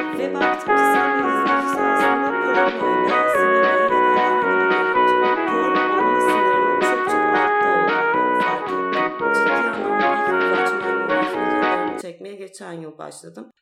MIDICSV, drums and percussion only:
0, 0, Header, 1, 2, 480
1, 0, Start_track
1, 0, Key_signature, 5, "major"
1, 0, Tempo, 533808
1, 605, Time_signature, 2, 2, 24, 8
1, 6367, Key_signature, -6, "minor"
1, 10806, End_track
2, 0, Start_track
2, 0, Title_t, "Drums"
2, 117, Note_on_c, 9, 36, 57
2, 207, Note_off_c, 9, 36, 0
2, 366, Note_on_c, 9, 38, 66
2, 366, Note_on_c, 9, 44, 37
2, 456, Note_off_c, 9, 38, 0
2, 456, Note_off_c, 9, 44, 0
2, 483, Note_on_c, 9, 38, 22
2, 573, Note_off_c, 9, 38, 0
2, 598, Note_on_c, 9, 36, 68
2, 687, Note_off_c, 9, 36, 0
2, 843, Note_on_c, 9, 38, 80
2, 843, Note_on_c, 9, 44, 41
2, 933, Note_off_c, 9, 38, 0
2, 933, Note_off_c, 9, 44, 0
2, 953, Note_on_c, 9, 38, 29
2, 1043, Note_off_c, 9, 38, 0
2, 1071, Note_on_c, 9, 36, 70
2, 1161, Note_off_c, 9, 36, 0
2, 1310, Note_on_c, 9, 38, 77
2, 1310, Note_on_c, 9, 44, 32
2, 1399, Note_off_c, 9, 38, 0
2, 1399, Note_off_c, 9, 44, 0
2, 1433, Note_on_c, 9, 38, 27
2, 1523, Note_off_c, 9, 38, 0
2, 1555, Note_on_c, 9, 36, 72
2, 1645, Note_off_c, 9, 36, 0
2, 1793, Note_on_c, 9, 38, 68
2, 1793, Note_on_c, 9, 44, 46
2, 1883, Note_off_c, 9, 38, 0
2, 1883, Note_off_c, 9, 44, 0
2, 2037, Note_on_c, 9, 36, 58
2, 2127, Note_off_c, 9, 36, 0
2, 2282, Note_on_c, 9, 38, 45
2, 2282, Note_on_c, 9, 44, 32
2, 2372, Note_off_c, 9, 38, 0
2, 2372, Note_off_c, 9, 44, 0
2, 2401, Note_on_c, 9, 38, 68
2, 2491, Note_off_c, 9, 38, 0
2, 2524, Note_on_c, 9, 36, 64
2, 2614, Note_off_c, 9, 36, 0
2, 2763, Note_on_c, 9, 38, 72
2, 2763, Note_on_c, 9, 44, 45
2, 2853, Note_off_c, 9, 38, 0
2, 2853, Note_off_c, 9, 44, 0
2, 3010, Note_on_c, 9, 36, 71
2, 3100, Note_off_c, 9, 36, 0
2, 3260, Note_on_c, 9, 38, 60
2, 3260, Note_on_c, 9, 44, 32
2, 3350, Note_off_c, 9, 38, 0
2, 3350, Note_off_c, 9, 44, 0
2, 3493, Note_on_c, 9, 36, 64
2, 3583, Note_off_c, 9, 36, 0
2, 3743, Note_on_c, 9, 38, 66
2, 3743, Note_on_c, 9, 44, 46
2, 3833, Note_off_c, 9, 38, 0
2, 3833, Note_off_c, 9, 44, 0
2, 3973, Note_on_c, 9, 36, 60
2, 4063, Note_off_c, 9, 36, 0
2, 4229, Note_on_c, 9, 38, 68
2, 4229, Note_on_c, 9, 44, 39
2, 4319, Note_off_c, 9, 38, 0
2, 4319, Note_off_c, 9, 44, 0
2, 4351, Note_on_c, 9, 38, 26
2, 4441, Note_off_c, 9, 38, 0
2, 4453, Note_on_c, 9, 36, 67
2, 4543, Note_off_c, 9, 36, 0
2, 4710, Note_on_c, 9, 38, 73
2, 4710, Note_on_c, 9, 44, 36
2, 4800, Note_off_c, 9, 38, 0
2, 4800, Note_off_c, 9, 44, 0
2, 4927, Note_on_c, 9, 36, 70
2, 5016, Note_off_c, 9, 36, 0
2, 5168, Note_on_c, 9, 38, 82
2, 5168, Note_on_c, 9, 44, 37
2, 5258, Note_off_c, 9, 38, 0
2, 5258, Note_off_c, 9, 44, 0
2, 5398, Note_on_c, 9, 36, 57
2, 5488, Note_off_c, 9, 36, 0
2, 5646, Note_on_c, 9, 38, 64
2, 5646, Note_on_c, 9, 44, 41
2, 5736, Note_off_c, 9, 38, 0
2, 5736, Note_off_c, 9, 44, 0
2, 5874, Note_on_c, 9, 36, 62
2, 5964, Note_off_c, 9, 36, 0
2, 6121, Note_on_c, 9, 38, 70
2, 6121, Note_on_c, 9, 44, 38
2, 6211, Note_off_c, 9, 38, 0
2, 6211, Note_off_c, 9, 44, 0
2, 6243, Note_on_c, 9, 38, 26
2, 6333, Note_off_c, 9, 38, 0
2, 6357, Note_on_c, 9, 36, 69
2, 6447, Note_off_c, 9, 36, 0
2, 6607, Note_on_c, 9, 38, 58
2, 6697, Note_off_c, 9, 38, 0
2, 6840, Note_on_c, 9, 36, 59
2, 6930, Note_off_c, 9, 36, 0
2, 7081, Note_on_c, 9, 38, 68
2, 7171, Note_off_c, 9, 38, 0
2, 7317, Note_on_c, 9, 36, 60
2, 7407, Note_off_c, 9, 36, 0
2, 7553, Note_on_c, 9, 38, 76
2, 7643, Note_off_c, 9, 38, 0
2, 7788, Note_on_c, 9, 38, 25
2, 7790, Note_on_c, 9, 36, 64
2, 7878, Note_off_c, 9, 38, 0
2, 7880, Note_off_c, 9, 36, 0
2, 8022, Note_on_c, 9, 38, 53
2, 8112, Note_off_c, 9, 38, 0
2, 8267, Note_on_c, 9, 36, 72
2, 8357, Note_off_c, 9, 36, 0
2, 8507, Note_on_c, 9, 38, 74
2, 8597, Note_off_c, 9, 38, 0
2, 8750, Note_on_c, 9, 38, 23
2, 8751, Note_on_c, 9, 36, 54
2, 8840, Note_off_c, 9, 38, 0
2, 8841, Note_off_c, 9, 36, 0
2, 8986, Note_on_c, 9, 38, 61
2, 9076, Note_off_c, 9, 38, 0
2, 9232, Note_on_c, 9, 36, 68
2, 9322, Note_off_c, 9, 36, 0
2, 9351, Note_on_c, 9, 38, 55
2, 9441, Note_off_c, 9, 38, 0
2, 9474, Note_on_c, 9, 38, 77
2, 9564, Note_off_c, 9, 38, 0
2, 9715, Note_on_c, 9, 36, 62
2, 9720, Note_on_c, 9, 38, 21
2, 9805, Note_off_c, 9, 36, 0
2, 9810, Note_off_c, 9, 38, 0
2, 9967, Note_on_c, 9, 38, 31
2, 10056, Note_off_c, 9, 38, 0
2, 10083, Note_on_c, 9, 38, 65
2, 10173, Note_off_c, 9, 38, 0
2, 10199, Note_on_c, 9, 36, 59
2, 10289, Note_off_c, 9, 36, 0
2, 10448, Note_on_c, 9, 38, 60
2, 10537, Note_off_c, 9, 38, 0
2, 10678, Note_on_c, 9, 36, 60
2, 10768, Note_off_c, 9, 36, 0
2, 10806, End_track
0, 0, End_of_file